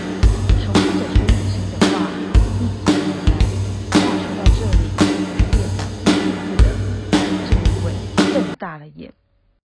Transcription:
0.23 kick, open hi-hat
0.49 kick
0.74 snare, clap, open hi-hat
1.16 kick
1.28 kick, open hi-hat
1.81 snare, clap, open hi-hat
2.34 kick, open hi-hat
2.87 snare, clap, open hi-hat
3.27 kick
3.40 kick, open hi-hat
3.93 snare, clap, open hi-hat
4.46 kick, open hi-hat
4.73 kick
4.99 snare, clap, open hi-hat
5.39 kick
5.53 kick, open hi-hat
5.80 clap
6.06 snare, clap, open hi-hat
6.59 kick, open hi-hat
7.12 snare, clap, open hi-hat
7.52 kick
7.66 kick, open hi-hat
8.18 snare, clap, open hi-hat

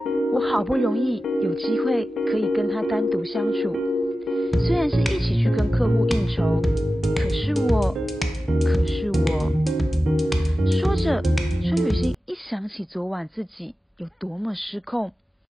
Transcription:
Already playing: A#5
0.06 C#4 D#4 F#4 A#4
0.71 C#4 D#4 F#4 C5
1.24 C#4 D#4 F#4 A#4
1.64 C#4 D#4 F#4 A#4
2.16 C#4 D#4 F#4 A#4
2.43 C#4 F4 F#4 A#4
2.82 C#4 F4 F#4 A#4
3.35 C#4 F4 F#4 A#4
3.74 C#4 F4 F#4 A#4
4.27 C#4 F4 F#4 A#4
4.53 A#1 C#4 F4 G#4 A#4, kick
4.93 A#1 C#4 F4 G#4 C#5
5.06 finger snap, kick
5.19 A#1
5.32 A#2
5.45 C#4 F4 G#4 C5
5.59 kick
5.72 A#1
5.85 A#2 C#4 F4 G#4 A#4
6.11 A#1, finger snap, kick
6.37 A1 C#4 F4 G#4 A#4
6.64 G#1 C4 D#4 G#4 A#4, kick
6.77 closed hi-hat
7.03 G#1 C4 D#4 G#4 A#4, closed hi-hat
7.17 finger snap, kick
7.30 G#1, closed hi-hat
7.43 G#2
7.56 C4 D#4 G#4 A#4, closed hi-hat
7.69 C2, kick
7.82 closed hi-hat
7.95 C4 D#4 G#4 C5
8.08 closed hi-hat
8.22 finger snap, kick
8.35 closed hi-hat
8.48 D#2 C#4 D#4 F#4 A#4
8.61 closed hi-hat
8.74 kick
8.88 closed hi-hat
9.14 D#2 C#4 D#4 F#4 A#4, closed hi-hat
9.27 finger snap, kick
9.40 D#2, closed hi-hat
9.53 D#3
9.66 C#4 D#4 F#4 C5, closed hi-hat
9.80 kick
9.93 D#2, closed hi-hat
10.06 D#3 C#4 D#4 F#4 A#4
10.19 closed hi-hat
10.32 D#2, finger snap, kick
10.45 closed hi-hat
10.58 F#2 C#4 D#4 F#4 A#4
10.72 closed hi-hat
10.85 F2 C4 D#4 F4 A4, kick
10.98 closed hi-hat
11.24 D#2 C4 D#4 F4 C5, closed hi-hat
11.38 finger snap, kick
11.51 F2, closed hi-hat
11.64 F3
11.77 C4 D#4 F4 A4, closed hi-hat
11.90 F2, kick
12.03 closed hi-hat

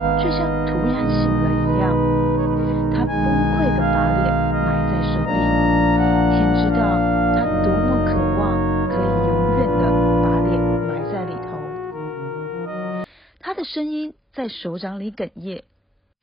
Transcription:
Already playing: G#1 G#2 D#3 B3 D#4 F5
0.22 D#5
0.94 B1 B2 D#3 G#3 D#4 D#5
1.66 B4
2.37 C#5
2.46 B4
2.54 A#4
2.63 B4
3.08 B1 B2 D#3 G#3 D#4 G#5
3.79 F5
4.52 D#5
5.26 A#1 A#2 F3 A#3 D4 A#5
5.98 F#5
6.71 F5
7.42 F#1 F#2 F#3 A#3 D#4 D#5
8.14 C#5
8.88 G#1 G#2 F3 B3 F4 B4
9.63 A#1 A#2 F3 D4 F4 B4
10.40 A#4
10.78 A#4
10.97 G#4
11.16 F#4
11.92 D#3 A#4
12.11 C#3
12.29 D#3
12.48 F3
12.66 F#3 D#5

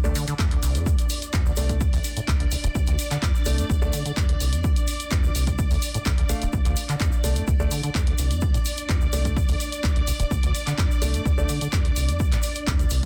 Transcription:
Already playing: D5
0.04 D2 A3 D4 D5, shaker
0.15 D3, open hi-hat, shaker
0.27 D3, closed hi-hat, shaker
0.39 F2, kick, clap, shaker
0.51 D2, closed hi-hat
0.63 C2, open hi-hat, shaker
0.75 F2, closed hi-hat, shaker
0.86 D2, kick, shaker
0.98 closed hi-hat, shaker
1.09 open hi-hat, shaker
1.22 closed hi-hat, shaker
1.33 F2, kick, clap, shaker
1.46 D2, shaker
1.56 C2 A3 D4 D5, open hi-hat, shaker
1.69 kick, closed hi-hat, shaker
1.81 D2, kick, shaker
1.93 D2, open hi-hat, shaker
2.04 open hi-hat, shaker
2.16 A2, closed hi-hat, shaker
2.28 D2, kick, clap, shaker
2.40 D2, closed hi-hat
2.51 C2, open hi-hat, shaker
2.64 D1, closed hi-hat, shaker
2.75 D2, kick, shaker
2.87 D2, closed hi-hat, shaker
2.99 open hi-hat, shaker
3.11 D3, clap, closed hi-hat, shaker
3.22 F2, kick, clap, shaker
3.35 shaker
3.45 C2 A3 D4 D5, open hi-hat, shaker
3.58 G2, closed hi-hat, shaker
3.70 D2, kick, shaker
3.82 D2 A3 D4 D5, shaker
3.93 D3, open hi-hat, shaker
4.06 D3, closed hi-hat, shaker
4.17 F2, kick, clap, shaker
4.29 D2, closed hi-hat
4.40 C2, open hi-hat, shaker
4.53 F2, closed hi-hat, shaker
4.64 D2, kick, shaker
4.76 closed hi-hat, shaker
4.87 open hi-hat, shaker
5.00 closed hi-hat, shaker
5.11 F2, kick, clap, shaker
5.24 D2, shaker
5.35 C2, open hi-hat, shaker
5.47 kick, closed hi-hat, shaker
5.59 D2, kick, shaker
5.71 D2, open hi-hat, shaker
5.82 open hi-hat, shaker
5.94 A2, closed hi-hat, shaker
6.06 D2, kick, clap, shaker
6.18 D2, closed hi-hat
6.29 C2 A3 D4 F5, open hi-hat, shaker
6.42 D1, closed hi-hat, shaker
6.53 D2 D5, kick, shaker
6.65 D2, closed hi-hat, shaker
6.76 open hi-hat, shaker
6.89 D3, clap, closed hi-hat, shaker
7.00 F2, kick, clap, shaker
7.12 shaker
7.24 C2 A3 D4 D5, open hi-hat, shaker
7.35 G2, closed hi-hat, shaker
7.48 D2, kick, shaker
7.60 D2 A3 D4 D5, shaker
7.71 D3, open hi-hat, shaker
7.83 D3, closed hi-hat, shaker
7.95 F2, kick, clap, shaker
8.07 D2, closed hi-hat
8.18 C2, open hi-hat, shaker
8.31 F2, closed hi-hat, shaker
8.41 D2, kick, shaker
8.54 A2, closed hi-hat, shaker
8.65 open hi-hat, shaker
8.77 closed hi-hat, shaker
8.89 F2, kick, clap, shaker
9.01 D2, shaker
9.13 C2 A3 D4 D5, open hi-hat, shaker
9.25 kick, closed hi-hat, shaker
9.36 D2, kick, shaker
9.48 D2, open hi-hat, shaker
9.60 open hi-hat, shaker
9.72 closed hi-hat, shaker
9.83 D2, kick, clap, shaker
9.96 D2, closed hi-hat
10.07 C2, open hi-hat, shaker
10.19 D1, closed hi-hat, shaker
10.31 D2, kick, shaker
10.43 D2, closed hi-hat, shaker
10.55 open hi-hat, shaker
10.67 D3, clap, closed hi-hat, shaker
10.78 F2, kick, clap, shaker
10.91 shaker
11.02 C2 A3 D4 D5, open hi-hat, shaker
11.14 G2, closed hi-hat, shaker
11.25 D2, kick, shaker
11.38 D2 A3 D4 D5, shaker
11.49 D3, open hi-hat, shaker
11.61 D3, closed hi-hat, shaker
11.73 F2, kick, clap, shaker
11.85 D2, closed hi-hat
11.96 C2, open hi-hat, shaker
12.09 F2, closed hi-hat, shaker
12.20 D2, kick, shaker
12.32 A2, clap, closed hi-hat, shaker
12.43 open hi-hat, shaker
12.55 closed hi-hat, shaker
12.67 F2, kick, clap, shaker
12.79 D2, closed hi-hat, shaker
12.90 C2, open hi-hat, shaker

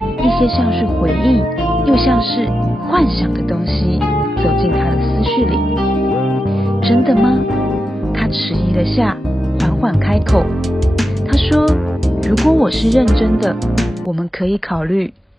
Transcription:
Already playing: G1 F2 C3 A3 C4 D#4 G4 A4
0.03 D#4
0.18 F1 A3 F4
0.37 D#4
0.53 F2
0.73 A3
0.88 C2 D#4
1.08 A3 D#4
1.23 C3
1.43 D#4
1.58 A1 A3 F4
1.78 D#4
1.90 A#1 A#2 G#3 C4 D4 F4
1.95 F4
2.13 G#3
2.29 D4
2.46 A#1 G#3
2.63 F3
2.83 D4
2.97 A#1 G#3
3.17 D4
3.33 A#2
3.53 G#3
3.67 D2 D4
3.88 G#3
4.01 F3 G#4
4.22 D4
4.36 A#1 G#3 G4
4.56 D4
4.69 C2 A#3 D4 D#4
4.73 C3 G4
4.91 A#3
5.07 D#4
5.26 A#3 A#4
5.41 D2 G3
5.60 D#4
5.76 C2 A#3 G4
5.95 D#4
6.11 C3
6.30 A#3
6.45 G2 D#4
6.66 A#3
6.82 G3 F4
7.01 D#4
7.15 G1 A#3 G4
7.35 D#4
7.48 G#1 G#2 A#3 C4 D#4
7.53 G4
7.70 C4
7.87 D#4
8.03 G#1 C4
8.21 D#3
8.38 D#4
8.54 G#1 C4
8.74 D#4
9.09 C4
9.24 C2 D#4
9.44 C4
9.60 D#3, snare
9.78 D#4
9.94 G1 C4, mid tom
10.13 D#4, floor tom
10.26 F1 F2 A3 C4 D#4, kick, closed hi-hat
10.31 G4
10.49 A3
10.64 D#4, closed hi-hat
10.82 A3, kick, closed hi-hat
10.98 G1 C3, snare, closed hi-hat
11.17 D#4, closed hi-hat
11.33 F1 A3, kick, closed hi-hat
11.52 D#4, closed hi-hat
11.68 F2, kick, closed hi-hat
11.88 A3
12.03 C2 D#4, kick, closed hi-hat
12.23 A3, snare, closed hi-hat
12.37 C3, snare, closed hi-hat
12.58 D#4
12.73 A1 A3, open hi-hat
12.92 D#4, closed hi-hat
13.05 A#1 G#3 C4 D4, kick, closed hi-hat
13.09 A#2 F4
13.28 G#3
13.43 D4, closed hi-hat
13.62 A#1 G#3, closed hi-hat
13.78 F3, snare, closed hi-hat
13.97 D4, closed hi-hat

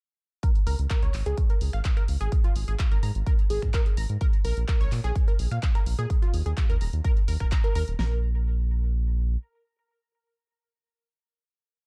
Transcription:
0.43 A#4, kick, closed hi-hat
0.55 closed hi-hat
0.67 C#2 A#4, open hi-hat
0.79 C#2, closed hi-hat
0.90 A#4, kick, clap, closed hi-hat
1.02 C#2 C#5, closed hi-hat
1.14 G#1, clap, open hi-hat
1.26 C#2 G#4, closed hi-hat
1.38 kick, closed hi-hat
1.50 A#4, closed hi-hat
1.61 C#2, open hi-hat
1.73 G#1 F5, finger snap, closed hi-hat
1.85 kick, clap, closed hi-hat
1.97 A#4, finger snap, closed hi-hat
2.08 C#2, open hi-hat
2.21 G#1 G#4, closed hi-hat
2.32 kick, closed hi-hat
2.44 F4, closed hi-hat
2.56 G#1, open hi-hat
2.68 G#1 G#4, closed hi-hat
2.79 kick, clap, closed hi-hat
2.91 G#1 A#4, closed hi-hat
3.03 G#2 A#5, open hi-hat
3.15 G#1, closed hi-hat
3.27 A#4, kick, closed hi-hat
3.39 closed hi-hat
3.50 G#1 G#4, open hi-hat
3.62 G#2, finger snap, kick, closed hi-hat
3.74 A#4, kick, clap, closed hi-hat
3.86 closed hi-hat
3.97 G#1 A#5, open hi-hat
4.10 G#2, closed hi-hat
4.21 A#4, kick, closed hi-hat
4.33 closed hi-hat
4.45 A#1 A#4, open hi-hat
4.57 A#1, closed hi-hat
4.68 A#4, kick, clap, closed hi-hat
4.80 A#1 C#5, closed hi-hat
4.92 A#2, clap, open hi-hat
5.04 A#1 G#4, closed hi-hat
5.16 kick, closed hi-hat
5.28 A#4, closed hi-hat
5.39 A#1, open hi-hat
5.51 A#2 F5, finger snap
5.63 kick, clap, closed hi-hat
5.75 A#4, finger snap, closed hi-hat
5.86 A#1, open hi-hat
5.99 A#2 G#4, closed hi-hat
6.10 kick, closed hi-hat
6.22 F4, closed hi-hat
6.34 D#2, open hi-hat
6.46 D#2 G#4, closed hi-hat
6.57 kick, clap, closed hi-hat
6.69 D#2 A#4, closed hi-hat
6.81 D#1 A#5, open hi-hat
6.93 D#2, closed hi-hat
7.04 A#4, kick, closed hi-hat
7.17 closed hi-hat
7.28 D#2 A#4, open hi-hat
7.40 D#1 A#4, finger snap, kick
7.52 A#5, kick, clap, closed hi-hat
7.64 A#4, closed hi-hat
7.75 D#2 A#4, open hi-hat
7.88 D#1, closed hi-hat
7.99 A#1 A#4, snare

